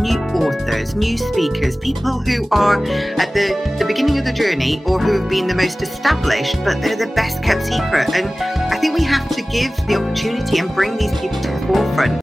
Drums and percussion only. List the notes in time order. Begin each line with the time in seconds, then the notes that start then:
0.10 kick, closed hi-hat, muted conga
0.28 closed hi-hat
0.41 closed hi-hat, high conga
0.59 closed hi-hat
0.71 cross-stick, closed hi-hat, muted conga, high conga
0.89 closed hi-hat, high conga, low conga
1.02 kick, closed hi-hat, muted conga
1.21 closed hi-hat
1.33 closed hi-hat, muted conga, low conga
1.50 closed hi-hat
1.63 kick, closed hi-hat, muted conga
1.82 closed hi-hat
1.95 cross-stick, closed hi-hat, muted conga, high conga
2.12 closed hi-hat
2.25 closed hi-hat, muted conga, high conga, low conga
2.43 closed hi-hat
2.56 kick, closed hi-hat, muted conga
2.86 closed hi-hat, muted conga, high conga
3.17 snare, closed hi-hat, muted conga, high conga
3.35 high conga, low conga
3.47 closed hi-hat, muted conga
3.65 kick
3.77 closed hi-hat, low conga
4.08 kick, snare, closed hi-hat, muted conga
4.39 snare, closed hi-hat
4.70 closed hi-hat, muted conga, high conga, low conga
4.88 kick
5.01 closed hi-hat
5.31 closed hi-hat, high conga
5.62 snare, closed hi-hat, muted conga, high conga
5.80 high conga, low conga
5.93 closed hi-hat
6.11 kick
6.23 kick, closed hi-hat, muted conga, low conga
6.54 kick, closed hi-hat
6.86 snare, closed hi-hat
7.16 closed hi-hat, muted conga, high conga, low conga
7.46 kick, closed hi-hat, tambourine, muted conga
7.77 closed hi-hat, tambourine, muted conga, high conga
8.06 snare, closed hi-hat, tambourine, muted conga, high conga
8.25 tambourine, high conga, low conga
8.38 closed hi-hat, tambourine, muted conga
8.56 kick
8.69 closed hi-hat, tambourine, muted conga, low conga
8.98 kick, snare, closed hi-hat, tambourine, muted conga
9.17 tambourine
9.29 snare, closed hi-hat, tambourine, muted conga
9.60 closed hi-hat, tambourine, muted conga, high conga, low conga
9.77 kick, tambourine
9.91 closed hi-hat, tambourine
10.22 closed hi-hat, tambourine, muted conga, high conga
10.51 snare, closed hi-hat, tambourine, muted conga, high conga
10.69 high conga, low conga
10.82 closed hi-hat, tambourine, muted conga
11.00 kick
11.13 kick, snare, tambourine, muted conga, low conga
11.32 snare
11.43 high tom, tambourine, muted conga
11.62 high tom
11.74 mid tom, tambourine
11.93 mid tom
12.04 floor tom, tambourine, muted conga, high conga, low conga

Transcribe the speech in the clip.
new authors, new speakers, people who are at the, the beginning of the journey or who have been the most established, but they're the best kept secret. And I think we have to give the opportunity and bring these people to the forefront.